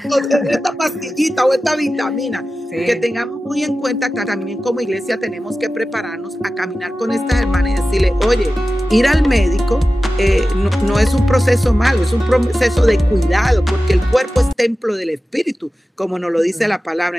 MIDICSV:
0, 0, Header, 1, 4, 480
1, 0, Start_track
1, 0, Tempo, 454545
1, 43, Time_signature, 4, 2, 24, 8
1, 15341, End_track
2, 0, Start_track
2, 0, Title_t, "Nylon-string guitar"
2, 0, Program_c, 0, 24
2, 44, Note_on_c, 0, 61, 97
2, 495, Note_off_c, 0, 61, 0
2, 525, Note_on_c, 0, 65, 89
2, 975, Note_off_c, 0, 65, 0
2, 1004, Note_on_c, 0, 66, 77
2, 1342, Note_off_c, 0, 66, 0
2, 1363, Note_on_c, 0, 66, 78
2, 1702, Note_off_c, 0, 66, 0
2, 1721, Note_on_c, 0, 65, 84
2, 1933, Note_off_c, 0, 65, 0
2, 1966, Note_on_c, 0, 61, 92
2, 2416, Note_off_c, 0, 61, 0
2, 2443, Note_on_c, 0, 65, 71
2, 2895, Note_off_c, 0, 65, 0
2, 2923, Note_on_c, 0, 66, 86
2, 3261, Note_off_c, 0, 66, 0
2, 3283, Note_on_c, 0, 66, 78
2, 3622, Note_off_c, 0, 66, 0
2, 3642, Note_on_c, 0, 61, 80
2, 3853, Note_off_c, 0, 61, 0
2, 3884, Note_on_c, 0, 61, 95
2, 4335, Note_off_c, 0, 61, 0
2, 4363, Note_on_c, 0, 65, 84
2, 4815, Note_off_c, 0, 65, 0
2, 4842, Note_on_c, 0, 66, 77
2, 5181, Note_off_c, 0, 66, 0
2, 5204, Note_on_c, 0, 66, 74
2, 5542, Note_off_c, 0, 66, 0
2, 5564, Note_on_c, 0, 65, 86
2, 5775, Note_off_c, 0, 65, 0
2, 5804, Note_on_c, 0, 62, 105
2, 6255, Note_off_c, 0, 62, 0
2, 6281, Note_on_c, 0, 65, 77
2, 6733, Note_off_c, 0, 65, 0
2, 6763, Note_on_c, 0, 66, 86
2, 7101, Note_off_c, 0, 66, 0
2, 7125, Note_on_c, 0, 66, 83
2, 7462, Note_off_c, 0, 66, 0
2, 7483, Note_on_c, 0, 61, 85
2, 7694, Note_off_c, 0, 61, 0
2, 7722, Note_on_c, 0, 61, 101
2, 8174, Note_off_c, 0, 61, 0
2, 8205, Note_on_c, 0, 65, 96
2, 8656, Note_off_c, 0, 65, 0
2, 8682, Note_on_c, 0, 66, 83
2, 9021, Note_off_c, 0, 66, 0
2, 9042, Note_on_c, 0, 66, 82
2, 9381, Note_off_c, 0, 66, 0
2, 9401, Note_on_c, 0, 65, 91
2, 9613, Note_off_c, 0, 65, 0
2, 9646, Note_on_c, 0, 61, 95
2, 10096, Note_off_c, 0, 61, 0
2, 10124, Note_on_c, 0, 65, 76
2, 10575, Note_off_c, 0, 65, 0
2, 10605, Note_on_c, 0, 66, 89
2, 10943, Note_off_c, 0, 66, 0
2, 10966, Note_on_c, 0, 66, 85
2, 11303, Note_off_c, 0, 66, 0
2, 11323, Note_on_c, 0, 61, 84
2, 11534, Note_off_c, 0, 61, 0
2, 11565, Note_on_c, 0, 61, 102
2, 12015, Note_off_c, 0, 61, 0
2, 12044, Note_on_c, 0, 65, 88
2, 12495, Note_off_c, 0, 65, 0
2, 12523, Note_on_c, 0, 66, 75
2, 12862, Note_off_c, 0, 66, 0
2, 12884, Note_on_c, 0, 66, 79
2, 13222, Note_off_c, 0, 66, 0
2, 13245, Note_on_c, 0, 65, 87
2, 13455, Note_off_c, 0, 65, 0
2, 13482, Note_on_c, 0, 62, 106
2, 13934, Note_off_c, 0, 62, 0
2, 13961, Note_on_c, 0, 65, 78
2, 14414, Note_off_c, 0, 65, 0
2, 14441, Note_on_c, 0, 66, 89
2, 14781, Note_off_c, 0, 66, 0
2, 14804, Note_on_c, 0, 66, 81
2, 15142, Note_off_c, 0, 66, 0
2, 15164, Note_on_c, 0, 61, 89
2, 15341, Note_off_c, 0, 61, 0
2, 15341, End_track
3, 0, Start_track
3, 0, Title_t, "808-style bass"
3, 0, Program_c, 1, 38
3, 7723, Note_on_c, 1, 30, 112
3, 7954, Note_off_c, 1, 30, 0
3, 7963, Note_on_c, 1, 30, 111
3, 8204, Note_on_c, 1, 33, 98
3, 8220, Note_off_c, 1, 30, 0
3, 8432, Note_off_c, 1, 33, 0
3, 8443, Note_on_c, 1, 30, 101
3, 9601, Note_off_c, 1, 30, 0
3, 9644, Note_on_c, 1, 30, 109
3, 9874, Note_off_c, 1, 30, 0
3, 9884, Note_on_c, 1, 30, 110
3, 10245, Note_on_c, 1, 33, 104
3, 10261, Note_off_c, 1, 30, 0
3, 10358, Note_off_c, 1, 33, 0
3, 10364, Note_on_c, 1, 30, 106
3, 10825, Note_off_c, 1, 30, 0
3, 10843, Note_on_c, 1, 30, 105
3, 11205, Note_on_c, 1, 42, 103
3, 11221, Note_off_c, 1, 30, 0
3, 11384, Note_on_c, 1, 30, 101
3, 11400, Note_off_c, 1, 42, 0
3, 11555, Note_off_c, 1, 30, 0
3, 11564, Note_on_c, 1, 38, 111
3, 11794, Note_off_c, 1, 38, 0
3, 11805, Note_on_c, 1, 42, 106
3, 12265, Note_off_c, 1, 42, 0
3, 12284, Note_on_c, 1, 38, 105
3, 13441, Note_off_c, 1, 38, 0
3, 13484, Note_on_c, 1, 35, 115
3, 13714, Note_off_c, 1, 35, 0
3, 13724, Note_on_c, 1, 35, 108
3, 14184, Note_off_c, 1, 35, 0
3, 14204, Note_on_c, 1, 38, 101
3, 14664, Note_off_c, 1, 38, 0
3, 14683, Note_on_c, 1, 35, 103
3, 14913, Note_off_c, 1, 35, 0
3, 15164, Note_on_c, 1, 35, 106
3, 15341, Note_off_c, 1, 35, 0
3, 15341, End_track
4, 0, Start_track
4, 0, Title_t, "Drums"
4, 7723, Note_on_c, 9, 36, 125
4, 7723, Note_on_c, 9, 42, 79
4, 7829, Note_off_c, 9, 36, 0
4, 7829, Note_off_c, 9, 42, 0
4, 7844, Note_on_c, 9, 37, 106
4, 7949, Note_off_c, 9, 37, 0
4, 7963, Note_on_c, 9, 36, 97
4, 7963, Note_on_c, 9, 42, 79
4, 8069, Note_off_c, 9, 36, 0
4, 8069, Note_off_c, 9, 42, 0
4, 8202, Note_on_c, 9, 42, 93
4, 8308, Note_off_c, 9, 42, 0
4, 8443, Note_on_c, 9, 36, 104
4, 8443, Note_on_c, 9, 42, 77
4, 8549, Note_off_c, 9, 36, 0
4, 8549, Note_off_c, 9, 42, 0
4, 8684, Note_on_c, 9, 39, 115
4, 8684, Note_on_c, 9, 42, 54
4, 8789, Note_off_c, 9, 42, 0
4, 8790, Note_off_c, 9, 39, 0
4, 8805, Note_on_c, 9, 42, 54
4, 8911, Note_off_c, 9, 42, 0
4, 8924, Note_on_c, 9, 42, 80
4, 9030, Note_off_c, 9, 42, 0
4, 9165, Note_on_c, 9, 42, 38
4, 9270, Note_off_c, 9, 42, 0
4, 9285, Note_on_c, 9, 42, 60
4, 9390, Note_off_c, 9, 42, 0
4, 9405, Note_on_c, 9, 42, 85
4, 9511, Note_off_c, 9, 42, 0
4, 9644, Note_on_c, 9, 36, 120
4, 9645, Note_on_c, 9, 42, 76
4, 9750, Note_off_c, 9, 36, 0
4, 9750, Note_off_c, 9, 42, 0
4, 9766, Note_on_c, 9, 37, 105
4, 9871, Note_off_c, 9, 37, 0
4, 9884, Note_on_c, 9, 36, 97
4, 9885, Note_on_c, 9, 42, 85
4, 9990, Note_off_c, 9, 36, 0
4, 9991, Note_off_c, 9, 42, 0
4, 10125, Note_on_c, 9, 42, 94
4, 10230, Note_off_c, 9, 42, 0
4, 10364, Note_on_c, 9, 36, 103
4, 10365, Note_on_c, 9, 42, 76
4, 10470, Note_off_c, 9, 36, 0
4, 10470, Note_off_c, 9, 42, 0
4, 10604, Note_on_c, 9, 42, 65
4, 10605, Note_on_c, 9, 39, 119
4, 10710, Note_off_c, 9, 39, 0
4, 10710, Note_off_c, 9, 42, 0
4, 10843, Note_on_c, 9, 36, 101
4, 10843, Note_on_c, 9, 42, 83
4, 10949, Note_off_c, 9, 36, 0
4, 10949, Note_off_c, 9, 42, 0
4, 10964, Note_on_c, 9, 42, 48
4, 11070, Note_off_c, 9, 42, 0
4, 11084, Note_on_c, 9, 42, 61
4, 11189, Note_off_c, 9, 42, 0
4, 11324, Note_on_c, 9, 42, 48
4, 11325, Note_on_c, 9, 39, 67
4, 11404, Note_off_c, 9, 42, 0
4, 11404, Note_on_c, 9, 42, 55
4, 11431, Note_off_c, 9, 39, 0
4, 11484, Note_off_c, 9, 42, 0
4, 11484, Note_on_c, 9, 42, 60
4, 11564, Note_off_c, 9, 42, 0
4, 11564, Note_on_c, 9, 36, 123
4, 11564, Note_on_c, 9, 42, 69
4, 11644, Note_off_c, 9, 42, 0
4, 11644, Note_on_c, 9, 42, 74
4, 11669, Note_off_c, 9, 36, 0
4, 11685, Note_on_c, 9, 37, 104
4, 11724, Note_off_c, 9, 42, 0
4, 11724, Note_on_c, 9, 42, 83
4, 11790, Note_off_c, 9, 37, 0
4, 11804, Note_on_c, 9, 36, 92
4, 11805, Note_off_c, 9, 42, 0
4, 11805, Note_on_c, 9, 42, 77
4, 11910, Note_off_c, 9, 36, 0
4, 11910, Note_off_c, 9, 42, 0
4, 12044, Note_on_c, 9, 42, 96
4, 12150, Note_off_c, 9, 42, 0
4, 12284, Note_on_c, 9, 36, 104
4, 12284, Note_on_c, 9, 42, 78
4, 12389, Note_off_c, 9, 36, 0
4, 12389, Note_off_c, 9, 42, 0
4, 12523, Note_on_c, 9, 42, 53
4, 12524, Note_on_c, 9, 39, 118
4, 12629, Note_off_c, 9, 39, 0
4, 12629, Note_off_c, 9, 42, 0
4, 12644, Note_on_c, 9, 42, 55
4, 12750, Note_off_c, 9, 42, 0
4, 12763, Note_on_c, 9, 42, 81
4, 12869, Note_off_c, 9, 42, 0
4, 13004, Note_on_c, 9, 42, 37
4, 13110, Note_off_c, 9, 42, 0
4, 13124, Note_on_c, 9, 42, 59
4, 13229, Note_off_c, 9, 42, 0
4, 13244, Note_on_c, 9, 42, 83
4, 13349, Note_off_c, 9, 42, 0
4, 13483, Note_on_c, 9, 42, 80
4, 13484, Note_on_c, 9, 36, 123
4, 13589, Note_off_c, 9, 36, 0
4, 13589, Note_off_c, 9, 42, 0
4, 13604, Note_on_c, 9, 37, 109
4, 13709, Note_off_c, 9, 37, 0
4, 13723, Note_on_c, 9, 42, 84
4, 13724, Note_on_c, 9, 36, 95
4, 13829, Note_off_c, 9, 36, 0
4, 13829, Note_off_c, 9, 42, 0
4, 13963, Note_on_c, 9, 42, 94
4, 14069, Note_off_c, 9, 42, 0
4, 14204, Note_on_c, 9, 36, 101
4, 14204, Note_on_c, 9, 42, 77
4, 14309, Note_off_c, 9, 36, 0
4, 14309, Note_off_c, 9, 42, 0
4, 14443, Note_on_c, 9, 42, 64
4, 14444, Note_on_c, 9, 39, 117
4, 14549, Note_off_c, 9, 39, 0
4, 14549, Note_off_c, 9, 42, 0
4, 14683, Note_on_c, 9, 36, 99
4, 14683, Note_on_c, 9, 42, 81
4, 14789, Note_off_c, 9, 36, 0
4, 14789, Note_off_c, 9, 42, 0
4, 14923, Note_on_c, 9, 42, 39
4, 15003, Note_off_c, 9, 42, 0
4, 15003, Note_on_c, 9, 42, 50
4, 15082, Note_off_c, 9, 42, 0
4, 15082, Note_on_c, 9, 42, 61
4, 15162, Note_off_c, 9, 42, 0
4, 15162, Note_on_c, 9, 42, 47
4, 15162, Note_on_c, 9, 46, 84
4, 15164, Note_on_c, 9, 36, 96
4, 15243, Note_off_c, 9, 42, 0
4, 15243, Note_on_c, 9, 42, 64
4, 15268, Note_off_c, 9, 46, 0
4, 15270, Note_off_c, 9, 36, 0
4, 15341, Note_off_c, 9, 42, 0
4, 15341, End_track
0, 0, End_of_file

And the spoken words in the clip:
esta pastillita o esta vitamina. Que tengamos muy en cuenta que también como iglesia tenemos que prepararnos a caminar con estas hermanas y decirle, oye, ir al médico eh, no, no, es un proceso malo, es un proceso de cuidado, porque el cuerpo es templo del espíritu, como nos lo dice la palabra.